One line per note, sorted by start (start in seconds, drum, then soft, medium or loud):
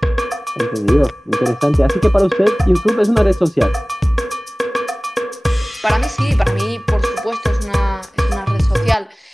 0.03 kick medium
0.03 cross-stick medium
0.18 cross-stick medium
0.18 high agogo medium
0.18 shaker medium
0.31 low woodblock medium
0.31 shaker medium
0.47 high agogo medium
0.47 shaker soft
0.59 cross-stick medium
0.59 shaker medium
0.76 shaker soft
0.88 kick loud
0.88 cross-stick medium
0.88 high agogo medium
0.88 shaker medium
1.04 shaker soft
1.33 cross-stick medium
1.33 high agogo medium
1.33 shaker medium
1.46 low woodblock medium
1.46 shaker medium
1.61 high agogo medium
1.61 shaker medium
1.74 kick loud
1.74 shaker medium
1.90 cross-stick medium
1.90 shaker medium
2.03 kick loud
2.03 high agogo medium
2.03 shaker medium
2.18 shaker medium
2.32 cross-stick medium
2.47 cross-stick medium
2.47 high agogo medium
2.47 shaker medium
2.60 kick medium
2.60 low woodblock medium
2.60 shaker medium
2.75 high agogo medium
2.75 shaker soft
2.88 cross-stick medium
2.88 shaker medium
3.04 shaker medium
3.17 kick loud
3.17 cross-stick medium
3.17 high agogo medium
3.17 shaker medium
3.32 shaker medium
3.46 shaker soft
3.61 kick medium
3.61 cross-stick medium
3.61 high agogo medium
3.61 shaker medium
3.74 low woodblock medium
3.74 shaker medium
3.90 high agogo medium
3.90 shaker soft
4.02 kick loud
4.02 shaker soft
4.18 cross-stick medium
4.18 shaker medium
4.31 high agogo medium
4.31 shaker medium
4.47 shaker medium
4.60 cross-stick medium
4.60 shaker soft
4.75 cross-stick medium
4.75 high agogo medium
4.75 shaker soft
4.88 low woodblock medium
4.88 shaker medium
5.04 high agogo medium
5.04 shaker soft
5.17 cross-stick medium
5.17 shaker medium
5.33 shaker medium
5.45 kick loud
5.45 cross-stick medium
5.45 crash medium
5.45 high agogo medium
5.45 shaker medium
5.74 shaker soft
5.90 kick medium
5.90 cross-stick medium
5.90 high agogo medium
5.90 shaker medium
6.03 low woodblock medium
6.03 shaker medium
6.18 mid tom loud
6.18 high agogo medium
6.31 kick loud
6.31 shaker medium
6.47 cross-stick medium
6.47 mid tom medium
6.47 shaker medium
6.60 high agogo medium
6.60 shaker medium
6.88 kick loud
6.88 cross-stick medium
6.88 shaker soft
7.04 cross-stick medium
7.04 high agogo medium
7.04 shaker medium
7.17 low woodblock medium
7.17 shaker medium
7.32 high agogo medium
7.45 kick medium
7.45 cross-stick medium
7.45 shaker medium
7.61 shaker medium
7.74 kick loud
7.74 cross-stick medium
7.74 high agogo medium
7.74 shaker medium
8.03 shaker soft
8.18 kick medium
8.18 cross-stick medium
8.18 high agogo medium
8.18 shaker medium
8.32 low woodblock medium
8.32 shaker medium
8.47 mid tom loud
8.47 high agogo medium
8.60 kick loud
8.60 shaker soft
8.75 cross-stick medium
8.75 mid tom medium
8.75 shaker medium
8.88 kick loud
8.88 high agogo medium
8.88 shaker medium